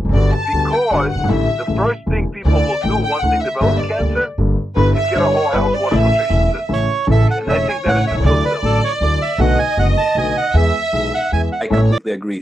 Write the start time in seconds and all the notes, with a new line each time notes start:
0.05 F1 F2
0.09 F#1 F#2 D5
0.14 G1 G2 D3 G3 B3 F#4
0.32 A5
0.53 D2 D3 G3 B3 F#4
0.72 G5
0.91 G1 G2 D3 G3 B3 F#4 F#5
1.10 F#5
1.15 F#1 G1
1.20 G1
1.24 G#1
1.29 A1 A2 D3 G3 A3 E4 E5
1.67 A1 A2 C#3 G3 A3 E4
2.06 E1 E2 C#3 G3 A3 E4
2.45 D2 D3 E3 A3 E4 D5
2.84 A1 A2 D3 E3 A3 E4 G5
3.04 G5
3.22 D2 D3 E3 A3 E4 F#5
3.41 E5
3.60 G1 G2 D3 G3 A#3 G4 E5
3.79 D5
3.98 D2 D3 G3 A#3 G4
4.38 G1 G2 D3 G3 A#3 G4
4.75 G1 G2 D3 G3 B3 E4 B4
4.95 E5
5.15 G1 G2 D3 G3 B3 E4 C#5
5.53 G1 G2 D3 G3 B3 E4 B4
5.73 D5
5.91 A1 A2 C#3 E3 A3 E4 E5
6.29 E1 E2 C#3 E3 A3 E4
6.69 A1 A2 C#3 E3 A3 E4
6.73 C#5
7.07 A1 A2 C#3 E3 A3 E4 A4
7.12 E5
7.31 F#5
7.47 E1 E2 C#3 E3 A3 E4 C#5 E5
7.69 G#5
7.85 A1 A2 C#3 E3 A3 E4 F#5
8.07 B1 E5
8.14 C2
8.19 C#2
8.24 D2 D3 F#3 A3 E4 D5
8.45 B4
8.62 A1 A2 D3 F#3 A3 E4 A4
8.84 C#5
9.01 D2 D3 F#3 A3 E4 D5
9.22 E5
9.37 B1 B2 D3 A3 B3 F#4 D#5 F#5
9.59 G#5
9.77 F#1 F#2 D3 A3 B3 F#4 F#5
9.98 A5
10.15 B1 B2 D3 A3 B3 F#4 G#5
10.38 F#5
10.54 E2 E3 G#3 B3 G#4 E5
10.93 B1 B2 E3 G#3 B3 G#4 E5
11.14 F#5
11.32 E2 E3 G#3 B3 G#4 G#5
11.52 F#5
11.70 A1 A2 E3 A3 C#4 A4 C#5 E5
11.92 D5